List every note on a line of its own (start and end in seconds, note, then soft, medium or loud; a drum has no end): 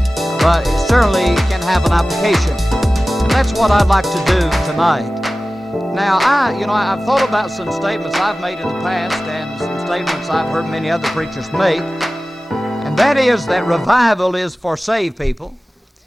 0.00 13.85 A4 medium
0.00 13.85 D5 medium
0.00 4.75 E5 medium
0.00 12.49 E5 medium
0.00 13.85 G5 medium
0.00 4.75 E6 medium
0.05 closed hi-hat medium
0.17 0.38 E3 medium
0.17 0.38 D4 medium
0.17 0.38 E4 medium
0.17 0.38 G4 medium
0.17 0.38 B4 medium
0.17 open hi-hat loud
0.17 shaker medium
0.40 0.56 E3 medium
0.40 0.56 D4 medium
0.40 0.56 E4 medium
0.40 0.56 B4 medium
0.40 kick loud
0.40 snare loud
0.40 clap loud
0.40 closed hi-hat medium
0.40 shaker medium
0.54 closed hi-hat soft
0.65 0.82 E1 medium
0.65 0.80 D4 medium
0.65 0.80 E4 medium
0.65 0.80 G4 medium
0.65 0.80 B4 medium
0.65 open hi-hat medium
0.65 shaker medium
0.78 closed hi-hat soft
0.89 0.98 A1 loud
0.89 1.04 A2 medium
0.89 1.04 C4 medium
0.89 1.04 G4 medium
0.89 1.04 A4 medium
0.89 1.04 B4 medium
0.89 kick loud
0.89 closed hi-hat medium
0.89 shaker medium
1.02 1.10 A1 loud
1.02 snare soft
1.02 closed hi-hat medium
1.13 1.36 A2 medium
1.13 1.36 C4 medium
1.13 1.36 G4 medium
1.13 1.36 A4 medium
1.13 1.36 B4 medium
1.13 open hi-hat loud
1.13 shaker medium
1.26 1.34 C2 medium
1.26 closed hi-hat soft
1.37 kick loud
1.37 snare loud
1.37 clap loud
1.37 closed hi-hat medium
1.37 shaker medium
1.51 snare soft
1.51 closed hi-hat medium
1.62 open hi-hat medium
1.62 shaker medium
1.75 1.82 D2 medium
1.75 closed hi-hat soft
1.86 1.95 F1 medium
1.86 2.07 F3 medium
1.86 2.07 D4 medium
1.86 2.07 F4 medium
1.86 2.07 G4 medium
1.86 2.07 C5 loud
1.86 kick loud
1.86 closed hi-hat medium
1.86 shaker medium
1.99 closed hi-hat medium
2.10 2.25 F3 medium
2.10 2.25 D4 medium
2.10 2.25 F4 medium
2.10 2.25 G4 medium
2.10 2.25 A4 medium
2.10 snare medium
2.10 open hi-hat loud
2.10 shaker medium
2.23 snare soft
2.34 2.49 D4 medium
2.34 2.49 F4 medium
2.34 2.49 G4 medium
2.34 2.49 D5 medium
2.34 kick loud
2.34 snare loud
2.34 clap loud
2.34 closed hi-hat medium
2.34 shaker medium
2.47 closed hi-hat soft
2.59 2.75 A1 medium
2.59 open hi-hat medium
2.59 shaker medium
2.71 2.81 A2 medium
2.71 2.81 C4 medium
2.71 2.81 G4 medium
2.71 2.81 A4 medium
2.71 2.81 B4 medium
2.71 snare soft
2.71 closed hi-hat soft
2.83 2.91 A1 loud
2.83 2.98 A2 medium
2.83 2.98 C4 medium
2.83 2.98 G4 medium
2.83 2.98 A4 medium
2.83 2.98 B4 medium
2.83 kick loud
2.83 closed hi-hat medium
2.83 shaker medium
2.96 3.03 A1 medium
2.96 snare medium
2.96 closed hi-hat medium
3.07 3.78 A2 loud
3.07 3.78 C4 medium
3.07 3.78 G4 medium
3.07 3.78 A4 medium
3.07 3.78 B4 loud
3.07 open hi-hat medium
3.07 shaker medium
3.20 3.27 C2 medium
3.20 closed hi-hat soft
3.31 kick loud
3.31 snare loud
3.31 clap loud
3.31 closed hi-hat medium
3.31 shaker medium
3.44 snare soft
3.44 closed hi-hat medium
3.55 open hi-hat medium
3.55 shaker medium
3.68 3.76 D2 medium
3.68 snare soft
3.68 closed hi-hat soft
3.80 3.88 E1 medium
3.80 kick loud
3.80 closed hi-hat medium
3.80 shaker medium
3.93 closed hi-hat medium
4.04 4.19 E3 medium
4.04 4.19 D4 medium
4.04 4.19 E4 medium
4.04 4.19 G4 medium
4.04 4.19 B4 loud
4.04 open hi-hat loud
4.04 shaker medium
4.17 snare soft
4.17 closed hi-hat soft
4.27 4.37 B1 medium
4.27 4.39 E3 medium
4.27 4.39 D4 medium
4.27 4.39 E4 medium
4.27 4.39 G4 medium
4.27 4.39 B4 medium
4.27 kick loud
4.27 clap loud
4.27 closed hi-hat medium
4.27 shaker medium
4.41 4.63 E3 medium
4.41 4.63 D4 medium
4.41 4.63 E4 medium
4.41 4.63 G4 medium
4.41 4.63 E5 medium
4.41 closed hi-hat medium
4.41 shaker medium
4.52 4.61 B1 loud
4.52 snare soft
4.52 clap medium
4.52 open hi-hat medium
4.65 closed hi-hat soft
4.65 shaker medium
4.76 5.71 A2 medium
4.76 5.71 C4 medium
4.76 5.71 G4 medium
4.76 5.71 A4 medium
4.76 5.71 B4 medium
4.76 12.52 E5 medium
4.76 12.52 E6 medium
4.89 snare soft
5.24 clap loud
5.38 snare soft
5.73 6.43 F3 medium
5.73 6.43 D4 medium
5.73 6.43 F4 medium
5.73 6.43 G4 medium
5.73 6.43 A4 medium
5.73 shaker medium
5.98 snare soft
5.98 shaker medium
6.10 snare soft
6.21 clap loud
6.46 7.64 A2 medium
6.46 7.64 C4 medium
6.46 7.64 G4 medium
6.46 7.64 A4 medium
6.46 7.64 B4 medium
6.59 snare soft
6.70 shaker medium
6.83 snare soft
6.95 shaker medium
7.18 clap loud
7.31 snare soft
7.56 snare soft
7.67 8.61 E3 medium
7.67 8.61 D4 medium
7.67 8.61 E4 medium
7.67 8.61 G4 medium
7.67 8.61 B4 medium
7.67 shaker medium
7.91 shaker medium
8.15 clap loud
8.52 closed hi-hat soft
8.63 9.58 A2 medium
8.63 9.58 C4 medium
8.63 9.58 G4 medium
8.63 9.58 A4 medium
8.63 9.58 B4 medium
8.63 shaker medium
8.76 snare soft
8.88 shaker medium
9.11 clap loud
9.24 snare soft
9.60 10.30 F3 medium
9.60 10.30 D4 medium
9.60 10.30 F4 medium
9.60 10.30 G4 medium
9.60 10.30 A4 medium
9.60 shaker medium
9.84 snare soft
9.97 snare soft
10.08 clap loud
10.33 11.51 A2 medium
10.33 11.51 C4 medium
10.33 11.51 G4 medium
10.33 11.51 A4 medium
10.33 11.51 B4 medium
10.46 snare soft
10.57 shaker medium
10.70 snare soft
11.05 clap loud
11.19 snare soft
11.43 snare soft
11.54 12.48 E3 medium
11.54 12.48 D4 medium
11.54 12.48 E4 medium
11.54 12.48 G4 medium
11.54 12.48 B4 medium
11.78 snare loud
11.78 shaker medium
11.91 snare soft
12.02 clap loud
12.26 shaker medium
12.39 closed hi-hat soft
12.50 13.45 A2 medium
12.50 13.45 C4 medium
12.50 13.45 G4 medium
12.50 13.45 A4 medium
12.50 13.45 B4 medium
12.50 13.85 B4 medium
12.50 13.85 E5 medium
12.50 13.85 B5 medium
12.50 shaker medium
12.63 snare soft
12.75 shaker medium
12.99 clap loud
13.12 snare soft
13.23 shaker medium
13.47 13.85 F3 medium
13.47 13.85 D4 medium
13.47 13.85 F4 medium
13.47 13.85 G4 medium
13.47 13.85 A4 medium
13.47 shaker medium
13.71 snare soft
13.71 shaker medium